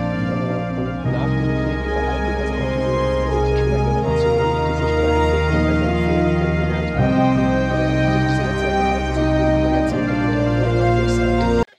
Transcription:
Already playing: double bass section A#1, felt piano A#1 F2 C4 D4 C5, cello section A#2, harp A#2 F3 C4 D4, french horn section D4, clarinet C5, viola section C5 D5, flute section D5, violin section D5 F5, oboe D5
0.12 felt piano C4, viola section F5
0.31 harp D4, felt piano C5, viola section D5
0.49 felt piano D4, viola section F5
0.69 harp C4, felt piano C4, viola section D5
0.88 felt piano C5, viola section F5
1.04 double bass section C2, felt piano C2, cello section C3, timpani C3, harp C3, french horn section D#4, clarinet A#4, viola section A#4 D#5, flute section D#5, violin section D#5 G#5, oboe D#5
1.25 felt piano A#4, viola section D#5
1.44 harp G#3, felt piano G#4, viola section D#5
1.63 felt piano D#4, viola section D#5
1.82 harp D#4, felt piano G#4, french horn section G#4, viola section D#5, flute section G#5, violin section G#5
2.02 felt piano A#4, viola section D#5
2.21 harp G#3, felt piano G#3, viola section D#5
2.39 felt piano A#4, viola section D#5
2.57 felt piano C2, harp C3, french horn section C5, viola section D#5, violin section C6, flute section C6
2.77 felt piano D#4, viola section D#5
2.96 harp C4, felt piano G#4, viola section D#5
3.14 felt piano D#4, viola section D#5
3.30 harp D#4, french horn section G#4, viola section D#5, flute section G#5, violin section G#5
3.34 felt piano G#4
3.50 felt piano A#4, viola section D#5
3.69 harp G#3, felt piano G#3, viola section D#5
3.87 felt piano A#4, viola section D#5
4.03 double bass section D#2, felt piano D#2, cello section D#3, harp D#3, french horn section A#4, clarinet D#5, viola section D#5, oboe F5, violin section F5 A#5, flute section A#5
4.23 felt piano A#4, viola section F5
4.41 harp D#4, felt piano F4, viola section D#5
4.61 felt piano D#4, viola section F5
4.77 felt piano F4, harp A#4, french horn section A#4, viola section D#5, flute section A#5, violin section A#5
4.98 felt piano A#4, viola section F5
5.16 felt piano F3, harp D#4, viola section D#5
5.34 felt piano A#4, viola section F5
5.51 felt piano A#2, harp F3, french horn section D#4, flute section D#5, viola section D#5, violin section D#5
5.70 felt piano A#4, viola section F5
5.88 harp D#4, french horn section F4, felt piano F4, viola section D#5, violin section F5, flute section F5
6.06 felt piano D#4, viola section F5
6.25 felt piano F4, harp A#4, viola section D#5
6.44 felt piano A#4, viola section F5
6.62 felt piano F3, harp D#4, viola section D#5
6.81 felt piano A#4, viola section F5
6.97 double bass section C2, felt piano C2, harp C3, timpani C3, cello section C3, french horn section C4, violin section C5 G5, flute section C5, viola section D#5, oboe G5
7.18 felt piano D#5, viola section G5
7.35 harp G3, felt piano G4, viola section D#5
7.54 felt piano D#4, viola section G5
7.70 french horn section D#4, harp D#4, felt piano G4, violin section D#5, viola section D#5, flute section D#5
7.89 felt piano D#5, viola section G5
8.07 harp G3, felt piano G3, viola section D#5
8.25 felt piano D#5, viola section G5
8.42 felt piano G2, harp C4, french horn section G4, viola section D#5, flute section G5, violin section G5
8.62 felt piano D#5, viola section G5
8.80 harp G3, felt piano G4, viola section D#5
8.98 felt piano D#4, viola section G5
9.16 french horn section D#4, harp D#4, felt piano G4, violin section D#5, flute section D#5, viola section D#5
9.36 felt piano D#5, viola section G5
9.54 felt piano G3, harp G3, viola section D#5
9.72 felt piano D5, viola section G5
9.90 double bass section A#1, felt piano A#1, cello section A#2, harp A#2, french horn section D4, clarinet C5, viola section C5 D5, flute section D5, violin section D5 F5
10.08 felt piano C5, viola section F5
10.26 harp A#3, felt piano A#4, viola section D5
10.45 felt piano F4, viola section F5
10.64 french horn section F4, harp F4, felt piano A#4, viola section D5, violin section F5, oboe F5, flute section F5
10.83 felt piano C5, viola section F5
11.02 felt piano A#3, harp A#3, viola section D5
11.21 felt piano C5, viola section F5
11.39 felt piano F2, harp F3, french horn section A#4, viola section D5, violin section A#5, flute section A#5
11.59 viola section F5

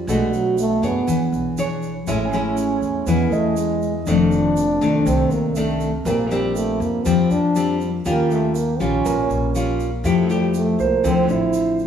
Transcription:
0.07 upright bass B1, nylon-string guitar B2 A3 D4 F#4, trombone G#3, shaker
0.33 trombone F#3, shaker
0.58 trombone A3, shaker
0.82 upright bass F#2, trombone B3, nylon-string guitar D4 G#4 C#5, shaker
1.07 upright bass E2, nylon-string guitar E3, shaker
1.32 upright bass B1, shaker
1.58 nylon-string guitar D4 G#4 C#5, shaker
1.82 shaker
2.07 upright bass A1, nylon-string guitar A2 G#3 C#4 E4, trombone C#4, grand piano E5, shaker
2.25 grand piano G#5
2.33 nylon-string guitar G#3 C#4 E4, shaker
2.57 shaker
2.82 upright bass E2, shaker
3.07 upright bass E2, nylon-string guitar E3 G#3 C#4 E4, trombone B3, shaker
3.32 upright bass E2, trombone A3, grand piano D#5, shaker
3.57 trombone G#3, shaker
3.82 shaker
4.06 upright bass F1, nylon-string guitar F2 D#3 A3 D4, trombone D4, shaker
4.32 shaker
4.57 shaker
4.81 upright bass C2, nylon-string guitar D#3 A3 D4, shaker
5.06 upright bass C2, nylon-string guitar C3, trombone C4, shaker
5.31 upright bass C2, trombone A#3, shaker
5.56 nylon-string guitar D#3 A3 D4, trombone A3, shaker
5.80 shaker
6.05 upright bass A#1, nylon-string guitar A#2 G3 C4 D4, trombone A#3, grand piano A#4, shaker
6.30 trombone G3, nylon-string guitar G3 C4 D4, shaker
6.56 trombone A3, shaker
6.80 upright bass F2, trombone A#3, shaker
7.05 upright bass F2, nylon-string guitar F3 G3 C4 D4, trombone C4, shaker
7.31 upright bass F2, trombone D4, shaker
7.56 nylon-string guitar G3 C4 D4, shaker
7.81 shaker
8.05 upright bass D#2, nylon-string guitar D#3 G3 C#4 F4, trombone A#3, shaker
8.31 trombone A3, shaker
8.55 trombone A#3, shaker
8.79 upright bass A#1, nylon-string guitar G3 C#4 F4, trombone C#4, shaker
9.05 upright bass A#1, nylon-string guitar A#2, grand piano A#4, shaker
9.23 grand piano C#5
9.30 upright bass A#1, shaker
9.55 nylon-string guitar G3 C#4 F4, shaker
9.80 shaker
10.04 upright bass F2, nylon-string guitar F3 A3 E4 G4, trombone A3, shaker
10.29 trombone G3, nylon-string guitar A3 E4 G4, shaker
10.54 trombone A3, shaker
10.79 upright bass C2, trombone A#3, grand piano C5, shaker
11.04 upright bass D2, nylon-string guitar D3 F3 C4 E4, trombone C4, shaker
11.29 upright bass A1, trombone E4, shaker
11.53 shaker
11.79 shaker

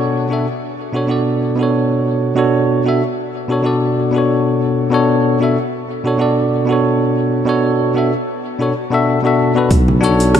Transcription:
Already playing: tine electric piano B2 D4 F#4 A4 C#5
0.29 tine electric piano B2 D4 F#4 A4 E5
0.93 tine electric piano B2 D4 F#4 A4 C#5
1.07 tine electric piano B2 D4 F#4 A4 D5
1.55 tine electric piano B2 D4 F#4
1.61 tine electric piano A4 C#5
2.35 tine electric piano B2 D4 F#4 A4 C#5
2.85 tine electric piano B2 D4 F#4 A4 E5
3.48 tine electric piano B2 D4 F#4 A4 C#5
3.63 tine electric piano B2 D4 F#4 A4 D5
4.11 tine electric piano B2 D4 F#4
4.16 tine electric piano A4 C#5
4.90 tine electric piano B2 D4 F#4 A4 C#5
5.40 tine electric piano B2 D4 F#4 A4 E5
6.04 tine electric piano B2 D4 F#4 A4 C#5
6.18 tine electric piano B2 D4 F#4 A4 D5
6.65 tine electric piano B2 D4 F#4
6.71 tine electric piano A4 C#5
7.45 tine electric piano B2 D4 F#4 A4 C#5
7.95 tine electric piano B2 D4 F#4 A4 E5
8.58 tine electric piano B2 D4 F#4 A4 C#5
8.90 tine electric piano B2 D4 F#4 A4 E5
9.23 tine electric piano B2 D4 F#4 A4 E5
9.54 tine electric piano B2 D4 F#4 A4 B4
9.71 fretless electric bass B1, kick, open hi-hat, shaker
9.88 low conga
10.01 tine electric piano D4 F#4 A4 C#5, shaker
10.20 open hi-hat, shaker
10.35 cross-stick, open hi-hat, low conga, shaker

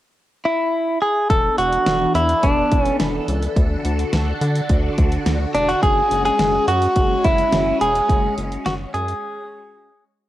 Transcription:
0.45 clean electric guitar E4
1.02 clean electric guitar G#4
1.30 analog synth bass E1, string machine E3 B3 D4 A4, clean electric guitar A4, kick, closed hi-hat
1.58 analog synth bass E1, clean electric guitar F#4, closed hi-hat
1.73 closed hi-hat
1.86 analog synth bass E1, snare, closed hi-hat
2.15 analog synth bass E2, clean electric guitar E4, closed hi-hat
2.29 closed hi-hat
2.43 analog synth bass E1, clean electric guitar D4, kick, closed hi-hat
2.72 analog synth bass E1, kick, closed hi-hat
2.81 clean electric guitar C#4
2.85 closed hi-hat
3.00 analog synth bass E1, snare, closed hi-hat
3.28 analog synth bass C#2, closed hi-hat
3.42 closed hi-hat
3.56 analog synth bass D2, string machine D3 D4 F#4, kick, closed hi-hat
3.85 analog synth bass D2, closed hi-hat
3.99 closed hi-hat
4.13 analog synth bass D2, snare, closed hi-hat
4.41 analog synth bass D3, closed hi-hat
4.55 closed hi-hat
4.69 analog synth bass D2, kick, closed hi-hat
4.98 analog synth bass D2, kick, closed hi-hat
5.12 closed hi-hat
5.26 analog synth bass D2, snare, closed hi-hat
5.54 analog synth bass E1, clean electric guitar D4, closed hi-hat
5.68 clean electric guitar F#4, closed hi-hat
5.83 analog synth bass F#1, string machine G#3 C#4, clean electric guitar G#4, kick, closed hi-hat
6.11 analog synth bass F#1, closed hi-hat
6.25 clean electric guitar G#4, closed hi-hat
6.39 analog synth bass F#1, snare, closed hi-hat
6.68 analog synth bass F#2, clean electric guitar F#4, closed hi-hat
6.82 closed hi-hat
6.96 analog synth bass F#1, kick, closed hi-hat
7.24 analog synth bass F#1, clean electric guitar E4, kick, closed hi-hat
7.38 closed hi-hat
7.52 analog synth bass F#1, snare, closed hi-hat
7.81 analog synth bass E1, clean electric guitar G#4, closed hi-hat
7.95 closed hi-hat
8.09 analog synth bass F#1, kick, closed hi-hat
8.38 analog synth bass F#1, closed hi-hat
8.52 closed hi-hat
8.66 analog synth bass F#1, clean electric guitar F#4, snare, closed hi-hat
8.94 analog synth bass F#2, clean electric guitar G#4, closed hi-hat
9.08 closed hi-hat

